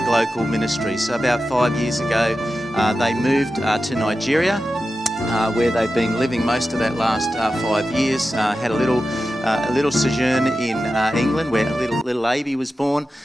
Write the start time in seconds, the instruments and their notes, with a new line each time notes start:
Already playing: grand piano A1 E3 C#4 G4, bandoneon A5
0.00 grand piano A2 A3
0.36 grand piano D2 D3 F3 A3 D4, bandoneon F5
0.41 grand piano F4
0.78 grand piano A1 A2 A3 D4 E4 F4, bandoneon E5
1.16 grand piano D2 D3 A3 D4 E4, bandoneon F5
1.21 grand piano F4
1.39 bandoneon E5
1.58 grand piano D2 D3 F3 A#3 F4, bandoneon D5
1.97 grand piano D2 D3 F3 A#3 F4, bandoneon D5
2.37 grand piano D2 D3 F3 A#3, bandoneon D5
2.42 grand piano F4
2.75 grand piano G1 G2 D3 G3 A#3, bandoneon F5
2.79 grand piano F4
2.95 bandoneon A5
3.15 grand piano D2 D3 G3 A#3
3.19 grand piano F4
3.35 bandoneon G5
3.55 grand piano G1 G2 D3 G3 A#3, bandoneon F5
3.59 grand piano F4
3.74 bandoneon F5
3.95 grand piano A1 A2 E3 A3 C#4 A4, bandoneon E5
4.14 bandoneon D5
4.34 grand piano E1 E2 E3 A3, bandoneon C#5, violin section C#5
4.38 grand piano C#4 A4
4.75 grand piano E3 A3, bandoneon A5, violin section A5
4.79 grand piano A1 A2 C#4 A4
5.15 grand piano A#2 F3 A#3, violin section F5, bandoneon F5
5.19 grand piano A#1 D4 A4
5.56 grand piano F1 F2 F3 A#3 D4, violin section E5, bandoneon E5
5.61 grand piano A4
5.76 violin section E5, bandoneon E5
5.95 grand piano A#1 A#2 F3 A#3 D4, violin section F5, bandoneon F5
5.99 grand piano A4
6.16 violin section E5, bandoneon E5
6.35 grand piano E2 E3 B3 D4 G#4, violin section D5, bandoneon D5
6.73 grand piano B1 B2 E3 B3 D4, bandoneon D5, violin section D5
6.77 grand piano G#4
6.93 violin section D5, bandoneon D5
7.12 grand piano E2 E3 B3 D4 G#4, bandoneon G#5, violin section G#5
7.33 violin section F#5, bandoneon F#5
7.51 grand piano A1 A2 E3 A3 C#4, bandoneon E5, violin section E5
7.55 grand piano A4
7.92 grand piano E1 E2 E3 A3 C#4 A4, violin section D5, bandoneon D5
8.13 bandoneon C#5, violin section C#5
8.30 grand piano A1 A2 E3 A3 C#4, bandoneon E5, violin section E5
8.34 grand piano A4
8.53 violin section C#5, bandoneon C#5
8.69 grand piano D2 D3 F3 A3 D4, violin section D5
8.73 grand piano A4, bandoneon D5
9.10 grand piano A1 A2 F3 A3 D4
9.14 grand piano A4
9.51 grand piano D2 D3 F3 A3 D4 A4, bandoneon A5
9.94 grand piano D2 D3 E3 A3 D4 F4, bandoneon F5
10.33 grand piano A1 A2 E3 A3 D4 F4, bandoneon E5
10.69 bandoneon G5
10.73 grand piano D2 D3 E3 A3 D4 F4, bandoneon F5
10.93 bandoneon E5
11.13 grand piano D2 D3 F3 A#3 F4, bandoneon D5
11.52 grand piano D2 D3 F3 A#3 F4, bandoneon D5
11.91 grand piano D2 D3 F3 A#3 F4, bandoneon A#5